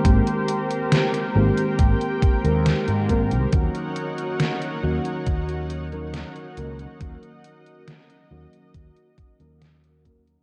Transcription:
0.00 0.04 D#3 medium
0.00 1.30 D#3 medium
0.00 0.05 G#3 medium
0.00 0.05 A#3 medium
0.00 0.06 C4 medium
0.00 3.49 G4 medium
0.00 2.45 A#4 medium
0.00 10.43 A#4 medium
0.00 3.49 C5 medium
0.05 0.19 G#1 medium
0.05 1.30 G#3 medium
0.05 1.30 A#3 medium
0.05 1.31 C4 medium
0.05 1.31 G4 medium
0.05 3.50 G5 medium
0.05 kick loud
0.05 closed hi-hat medium
0.27 closed hi-hat soft
0.48 closed hi-hat medium
0.71 closed hi-hat soft
0.92 snare loud
0.92 closed hi-hat medium
1.14 closed hi-hat soft
1.35 1.49 G#1 medium
1.35 2.17 D#3 medium
1.35 2.17 G#3 medium
1.35 2.17 A#3 medium
1.35 2.18 C4 medium
1.35 2.18 G4 loud
1.57 closed hi-hat soft
1.79 1.93 G#1 medium
1.79 kick loud
1.79 closed hi-hat medium
2.01 closed hi-hat soft
2.22 kick loud
2.22 closed hi-hat medium
2.44 2.72 D#2 medium
2.44 3.04 D#3 medium
2.44 3.04 G#3 medium
2.44 3.04 A#3 medium
2.44 3.05 C4 medium
2.44 3.05 A#4 medium
2.44 closed hi-hat soft
2.66 snare loud
2.66 closed hi-hat medium
2.88 3.33 G#2 medium
2.88 closed hi-hat soft
3.09 3.47 D#3 medium
3.09 3.48 G#3 medium
3.09 3.48 A#3 medium
3.09 3.48 C4 medium
3.09 3.48 A#4 medium
3.09 kick medium
3.09 closed hi-hat medium
3.31 3.45 C2 loud
3.31 closed hi-hat soft
3.52 3.67 D#2 medium
3.52 4.78 D#3 medium
3.52 4.78 F#3 medium
3.52 4.78 A#3 medium
3.52 4.79 C#4 medium
3.52 10.43 D#4 medium
3.52 4.79 F#4 medium
3.52 6.97 C#5 medium
3.52 10.43 F#5 medium
3.52 kick loud
3.52 closed hi-hat medium
3.75 closed hi-hat soft
3.96 closed hi-hat medium
4.18 closed hi-hat soft
4.40 snare loud
4.40 closed hi-hat medium
4.62 closed hi-hat soft
4.83 4.97 D#2 medium
4.83 5.65 D#3 medium
4.83 5.65 F#3 medium
4.83 5.65 A#3 medium
4.83 5.65 C#4 medium
4.83 5.66 F#4 loud
5.05 closed hi-hat soft
5.27 6.23 D#2 medium
5.27 kick loud
5.27 closed hi-hat medium
5.49 closed hi-hat soft
5.70 closed hi-hat medium
5.92 6.52 D#3 medium
5.92 6.52 F#3 medium
5.92 6.52 A#3 medium
5.92 6.52 C#4 medium
5.92 6.53 A#4 medium
5.92 closed hi-hat soft
6.14 snare loud
6.14 closed hi-hat medium
6.36 closed hi-hat soft
6.57 6.85 C#2 medium
6.57 6.95 D#3 medium
6.57 6.96 F#3 medium
6.57 6.96 A#3 medium
6.57 6.96 C#4 medium
6.57 6.96 A#4 medium
6.57 closed hi-hat medium
6.79 closed hi-hat soft
6.99 7.15 D#2 medium
6.99 8.25 D#3 medium
6.99 8.26 F#3 medium
6.99 8.26 A#3 medium
6.99 8.26 C#4 medium
6.99 8.27 F#4 medium
6.99 10.43 D#5 medium
6.99 kick loud
6.99 closed hi-hat medium
7.23 closed hi-hat soft
7.44 closed hi-hat medium
7.66 closed hi-hat soft
7.88 snare loud
7.88 closed hi-hat medium
8.10 closed hi-hat soft
8.30 8.45 D#2 medium
8.30 9.13 D#3 medium
8.30 9.13 F#3 medium
8.30 9.13 A#3 medium
8.30 9.13 C#4 medium
8.30 9.13 F#4 medium
8.53 closed hi-hat soft
8.74 8.88 D#2 medium
8.74 kick loud
8.74 closed hi-hat medium
8.97 closed hi-hat soft
9.18 kick loud
9.18 closed hi-hat medium
9.39 10.36 D#2 medium
9.39 10.00 D#3 medium
9.39 10.00 F#3 medium
9.39 10.00 A#3 medium
9.39 10.00 C#4 medium
9.39 10.00 A#4 medium
9.39 closed hi-hat soft
9.62 snare loud
9.62 closed hi-hat medium
9.84 closed hi-hat soft
10.04 10.43 D#3 medium
10.04 10.43 F#3 medium
10.04 10.43 A#3 medium
10.04 10.43 C#4 medium
10.04 10.43 A#4 medium
10.04 kick medium
10.04 closed hi-hat medium
10.27 closed hi-hat soft

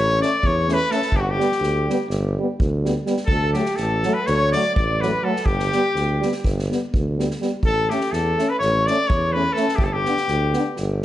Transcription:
0.00 0.21 A1 loud
0.00 0.21 C#5 loud
0.00 0.22 C#5 medium
0.20 0.30 A3 medium
0.20 0.29 C#4 medium
0.20 0.48 D5 medium
0.20 0.47 D5 medium
0.20 snare soft
0.43 0.81 E2 medium
0.43 0.75 C#5 medium
0.43 kick medium
0.68 0.78 A3 medium
0.68 0.77 C#4 medium
0.68 snare soft
0.73 0.93 B4 loud
0.73 0.97 B4 medium
0.90 0.99 A3 medium
0.90 1.00 C#4 medium
0.90 1.18 A4 medium
0.90 snare soft
0.96 1.20 A4 medium
1.02 snare soft
1.12 1.39 G1 medium
1.12 kick medium
1.16 1.22 G4 medium
1.16 1.25 G4 medium
1.20 1.32 F#4 medium
1.20 1.34 F#4 medium
1.30 2.12 G4 medium
1.30 2.13 G4 medium
1.37 1.47 G3 medium
1.37 1.48 B3 medium
1.37 snare soft
1.52 snare soft
1.60 1.88 D2 medium
1.60 snare soft
1.89 1.98 G3 medium
1.89 1.99 B3 medium
1.89 snare soft
2.09 2.37 G1 loud
2.09 snare soft
2.38 2.47 G3 medium
2.38 2.48 B3 medium
2.60 2.98 D2 medium
2.60 kick medium
2.83 2.92 G3 medium
2.83 2.94 B3 medium
2.83 snare soft
3.06 3.15 G3 medium
3.06 3.16 B3 medium
3.06 snare soft
3.17 snare soft
3.26 3.56 D2 medium
3.26 3.52 A4 loud
3.26 3.54 A4 medium
3.26 kick medium
3.53 3.62 F#3 medium
3.53 3.65 A3 medium
3.53 3.78 G4 medium
3.53 snare soft
3.58 3.84 G4 medium
3.66 snare soft
3.76 4.05 A1 medium
3.76 4.15 A4 medium
3.76 snare soft
3.82 4.23 A4 medium
4.03 4.13 F#3 medium
4.03 4.14 A3 medium
4.03 snare soft
4.13 4.28 B4 medium
4.21 4.32 B4 medium
4.26 4.55 D2 loud
4.26 4.52 C#5 loud
4.26 snare soft
4.31 4.56 C#5 loud
4.52 4.64 F#3 medium
4.52 4.62 A3 medium
4.52 4.74 D5 loud
4.52 snare soft
4.57 4.77 D5 medium
4.75 5.16 A1 medium
4.75 5.02 D5 medium
4.75 kick medium
4.81 5.08 D5 medium
5.01 5.10 F#3 medium
5.01 5.11 A3 medium
5.01 5.25 B4 loud
5.01 snare soft
5.06 5.30 B4 medium
5.24 5.33 F#3 medium
5.24 5.34 A3 medium
5.24 5.47 A4 medium
5.28 5.50 A4 medium
5.36 snare soft
5.45 5.72 G1 medium
5.45 6.44 G4 loud
5.45 6.46 G4 medium
5.45 kick medium
5.60 snare soft
5.72 5.82 G3 medium
5.72 5.83 B3 medium
5.72 snare soft
5.95 6.22 D2 medium
5.95 snare soft
6.20 6.30 G3 medium
6.20 6.32 B3 medium
6.20 snare soft
6.32 snare soft
6.44 6.71 G1 medium
6.44 kick medium
6.44 snare soft
6.59 snare soft
6.69 6.78 G3 soft
6.69 6.81 B3 medium
6.69 snare soft
6.94 7.32 D2 medium
6.94 kick medium
7.18 7.27 G3 soft
7.18 7.27 B3 medium
7.18 snare soft
7.31 snare soft
7.41 7.49 G3 medium
7.41 7.50 B3 medium
7.41 snare soft
7.62 7.89 A1 medium
7.62 7.91 A4 loud
7.62 7.95 A4 medium
7.62 kick medium
7.90 7.99 A3 medium
7.90 8.00 C#4 soft
7.90 8.14 G4 medium
7.90 8.16 G4 medium
7.90 snare soft
8.01 snare soft
8.12 8.39 E2 medium
8.12 8.51 A4 medium
8.12 8.52 A4 medium
8.12 snare soft
8.38 8.47 A3 medium
8.38 8.48 C#4 medium
8.38 snare soft
8.49 8.59 B4 medium
8.49 8.61 B4 medium
8.59 8.88 A1 loud
8.59 8.88 C#5 medium
8.59 8.90 C#5 medium
8.59 snare soft
8.87 8.98 A3 medium
8.87 8.98 C#4 medium
8.87 9.09 D5 loud
8.87 9.11 D5 medium
8.87 snare soft
9.08 9.48 E2 medium
9.08 9.34 C#5 medium
9.08 9.39 C#5 medium
9.08 kick medium
9.32 9.43 A3 medium
9.32 9.44 C#4 medium
9.32 9.54 B4 medium
9.37 9.60 B4 medium
9.53 9.65 A3 medium
9.53 9.77 A4 medium
9.57 9.67 C#4 medium
9.57 9.82 A4 medium
9.57 snare soft
9.69 snare soft
9.75 10.05 G1 medium
9.75 9.85 G4 medium
9.75 kick medium
9.81 9.89 G4 medium
9.81 9.94 A4 medium
9.87 9.98 A4 medium
9.93 10.76 G4 loud
9.93 10.78 G4 medium
10.06 10.14 B3 medium
10.06 10.16 D4 medium
10.06 snare soft
10.17 snare soft
10.28 10.55 D2 medium
10.28 snare soft
10.53 10.63 B3 medium
10.53 10.65 D4 medium
10.53 snare soft
10.77 11.04 G1 loud
10.77 snare soft

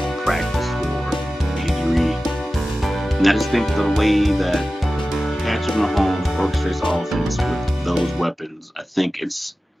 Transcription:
0.00 2.50 B3 medium
0.00 4.78 B3 medium
0.00 0.40 D4 medium
0.00 2.50 D4 medium
0.00 4.78 D4 medium
0.00 0.40 F#4 medium
0.00 2.50 F#4 loud
0.00 2.78 F#4 medium
0.00 0.41 B4 medium
0.00 0.41 D5 medium
0.00 0.44 F#5 medium
0.26 0.38 A1 medium
0.26 0.49 D2 medium
0.26 open hi-hat medium
0.26 ride medium
0.40 0.53 A#1 medium
0.40 snare soft
0.54 0.79 B1 loud
0.54 1.36 B2 medium
0.54 0.77 B2 loud
0.54 0.98 D4 loud
0.54 0.98 F#4 medium
0.54 0.98 B4 loud
0.54 0.98 D5 medium
0.54 0.98 A5 loud
0.54 kick loud
0.54 hi-hat pedal medium
0.54 ride medium
0.83 1.33 C#2 loud
0.83 ride soft
1.12 1.55 D4 medium
1.12 1.55 F#4 medium
1.12 1.55 B4 medium
1.12 1.55 D5 medium
1.12 1.55 A5 medium
1.12 snare loud
1.12 ride medium
1.40 1.65 D2 loud
1.40 1.63 F#2 medium
1.40 kick medium
1.40 ride medium
1.55 snare soft
1.68 1.93 C#2 medium
1.68 1.90 D4 medium
1.68 1.90 F#4 medium
1.68 1.90 B4 medium
1.68 1.90 D5 medium
1.68 1.91 F#5 loud
1.68 kick medium
1.68 ride medium
1.97 2.22 B1 medium
1.97 2.19 D4 medium
1.97 2.19 F#4 medium
1.97 2.19 B4 medium
1.97 2.19 D5 medium
1.97 2.19 F#5 medium
1.97 kick loud
1.97 ride medium
2.25 2.38 C#2 medium
2.25 2.69 D4 medium
2.25 2.69 F#4 medium
2.25 2.69 B4 medium
2.25 2.69 D5 medium
2.25 2.69 A5 medium
2.25 snare loud
2.25 ride medium
2.54 2.66 A1 loud
2.54 2.77 D2 medium
2.54 kick medium
2.54 open hi-hat medium
2.54 ride medium
2.68 2.81 A#1 loud
2.68 snare soft
2.81 3.08 B1 loud
2.81 3.05 G2 loud
2.81 3.64 B2 medium
2.81 4.50 G3 medium
2.81 4.50 D4 medium
2.81 3.26 D4 loud
2.81 4.79 G4 medium
2.81 3.26 G4 loud
2.81 2.89 A4 medium
2.81 4.50 B4 loud
2.81 3.26 D5 loud
2.81 3.26 G5 loud
2.81 kick loud
2.81 hi-hat pedal medium
2.81 ride medium
2.89 3.29 B4 medium
3.11 3.61 C#2 medium
3.11 kick medium
3.11 ride medium
3.40 3.83 D4 medium
3.40 3.83 G4 medium
3.40 3.84 B4 medium
3.40 3.83 D5 medium
3.40 3.83 G5 loud
3.40 snare loud
3.40 ride medium
3.68 3.93 D2 medium
3.68 3.91 E2 medium
3.68 kick medium
3.68 snare soft
3.68 ride medium
3.96 4.21 C#2 loud
3.96 4.19 D4 medium
3.96 4.19 G4 medium
3.96 4.19 B4 medium
3.96 4.19 D5 medium
3.96 4.19 G5 medium
3.96 kick medium
3.96 ride medium
4.25 4.50 B1 medium
4.25 4.48 D4 medium
4.25 4.47 G4 medium
4.25 4.48 B4 medium
4.25 4.48 D5 medium
4.25 4.48 G5 medium
4.25 kick loud
4.25 ride medium
4.53 4.66 C#2 loud
4.53 4.82 D4 medium
4.53 4.83 G4 medium
4.53 4.83 B4 medium
4.53 4.82 D5 medium
4.53 4.83 G5 medium
4.53 snare loud
4.53 ride medium
4.82 4.95 D2 loud
4.82 5.06 D2 medium
4.82 5.64 D3 medium
4.82 7.06 F#3 medium
4.82 7.36 A3 medium
4.82 8.23 D4 medium
4.82 7.06 D4 medium
4.82 5.51 D4 medium
4.82 8.23 F#4 medium
4.82 5.51 F#4 medium
4.82 7.06 A4 medium
4.82 5.51 A4 medium
4.82 5.51 D5 medium
4.82 5.51 F#5 loud
4.82 kick loud
4.82 ride medium
4.96 5.09 C#2 medium
4.96 snare soft
5.10 5.35 D2 loud
5.10 5.34 D2 medium
5.10 ride medium
5.39 5.88 E2 medium
5.39 ride medium
5.68 6.11 D4 medium
5.68 6.12 F#4 medium
5.68 6.12 A4 medium
5.68 6.12 D5 medium
5.68 6.12 F#5 loud
5.68 snare loud
5.68 ride medium
5.96 6.19 F#2 medium
5.96 6.22 F#2 loud
5.96 kick loud
5.96 ride medium
6.25 6.50 E2 medium
6.25 6.47 D4 medium
6.25 6.47 F#4 medium
6.25 6.47 A4 medium
6.25 6.47 D5 medium
6.25 6.47 F#5 loud
6.25 kick loud
6.25 ride medium
6.54 6.78 D2 medium
6.54 6.75 D4 medium
6.54 6.75 F#4 medium
6.54 6.76 A4 medium
6.54 6.76 D5 medium
6.54 6.76 F#5 medium
6.54 kick loud
6.54 ride medium
6.82 6.95 E2 medium
6.82 7.26 D4 medium
6.82 6.89 E4 medium
6.82 7.26 A4 medium
6.82 7.26 D5 medium
6.82 7.26 A5 loud
6.82 snare medium
6.89 7.29 F#4 medium
7.11 7.24 A1 medium
7.11 7.34 D2 medium
7.11 mid tom loud
7.26 7.38 A#1 medium
7.26 floor tom loud
7.38 7.64 B1 loud
7.38 8.20 B2 medium
7.38 7.63 B2 medium
7.38 8.23 B3 medium
7.38 7.82 D4 loud
7.38 7.82 F#4 medium
7.38 7.82 B4 loud
7.38 7.82 D5 loud
7.38 7.82 F#5 loud
7.38 kick loud
7.38 ride medium
7.68 8.17 C#2 medium
7.68 kick medium
7.68 ride medium
7.96 8.23 D4 medium
7.96 8.23 F#4 medium
7.96 8.23 B4 medium
7.96 8.23 D5 medium
7.96 8.23 F#5 medium
7.96 snare loud
7.96 ride medium

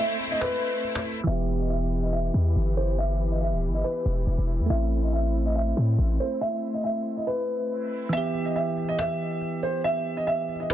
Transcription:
0.00 1.21 A3 medium
0.00 1.24 A3 medium
0.00 1.24 C4 medium
0.00 1.25 C4 medium
0.00 1.23 E4 medium
0.00 1.24 E4 medium
0.00 0.29 E5 medium
0.20 cajon slap soft
0.27 cajon slap soft
0.31 0.40 D#5 medium
0.31 cajon slap soft
0.41 1.23 B4 medium
0.41 cajon slap loud
0.84 cajon slap soft
0.95 cajon slap medium
1.06 cajon slap soft
1.13 cajon slap soft
1.20 4.64 E3 medium
1.20 cajon slap soft
1.27 2.30 E1 loud
1.27 4.66 E3 medium
1.27 4.66 B3 medium
1.27 8.09 E4 medium
1.27 4.66 G4 medium
1.27 4.66 B4 medium
1.27 1.58 E5 loud
1.31 4.68 G4 medium
1.60 1.68 D#5 medium
1.70 2.01 E5 medium
2.03 2.11 D#5 medium
2.13 2.73 E5 medium
2.34 2.55 E2 loud
2.56 3.54 G1 loud
2.77 2.95 C5 medium
2.98 3.29 E5 medium
3.31 3.40 D#5 medium
3.41 3.72 E5 medium
3.52 3.70 D#1 loud
3.68 3.83 G1 loud
3.74 3.82 D#5 medium
3.84 4.66 B4 medium
4.06 4.26 E1 loud
4.27 4.38 E1 loud
4.38 4.61 E1 loud
4.60 4.69 E2 loud
4.66 5.73 A1 loud
4.66 8.07 A3 medium
4.66 8.09 A3 medium
4.66 8.09 C4 medium
4.66 8.09 E4 medium
4.70 8.11 C4 medium
4.70 5.01 E5 loud
5.03 5.11 D#5 medium
5.13 5.44 E5 medium
5.46 5.54 D#5 medium
5.56 6.16 E5 medium
5.77 5.98 A2 loud
5.98 6.19 A1 loud
6.20 6.38 C5 medium
6.41 6.72 E5 loud
6.74 6.82 D#5 medium
6.84 7.15 E5 medium
7.17 7.25 D#5 medium
7.27 8.09 B4 medium
8.09 10.73 E3 medium
8.09 10.73 B3 medium
8.09 8.44 E5 loud
8.09 cajon slap soft
8.17 10.73 G4 medium
8.34 cajon slap soft
8.46 8.54 D#5 medium
8.56 8.87 E5 medium
8.56 cajon slap soft
8.77 cajon slap soft
8.84 cajon slap soft
8.89 8.97 D#5 medium
8.89 cajon slap soft
8.99 9.59 E5 loud
8.99 cajon slap loud
9.41 cajon slap soft
9.63 9.81 C5 medium
9.63 cajon slap soft
9.84 10.15 E5 medium
9.84 cajon slap soft
10.17 10.25 D#5 medium
10.27 10.58 E5 medium
10.27 cajon slap soft
10.48 cajon slap soft
10.56 cajon slap soft
10.60 10.68 D#5 medium
10.60 cajon slap soft
10.70 cajon slap loud

